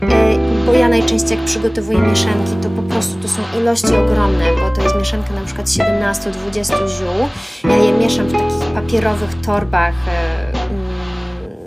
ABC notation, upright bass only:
X:1
M:4/4
L:1/8
Q:"Swing" 1/4=63
K:Em
V:1 name="Upright bass" clef=bass
^C,,4 F,,4 | B,,,3 C,, F,,,3 z | E,,,4 B,,,4 |]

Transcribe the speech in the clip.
bo ja najczęściej jak przygotowuję mieszanki, to po prostu to są ilości ogromne, bo to jest mieszanka na przykład 17-20 ziół. Ja je mieszam w takich papierowych torbach e, mm,